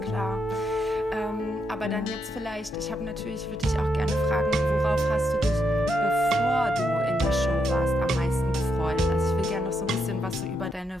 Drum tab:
HH |--------|xxxxxxxx|xxxxxxxx|
SD |--------|--r---r-|--r---r-|
BD |--------|o---o---|o---o---|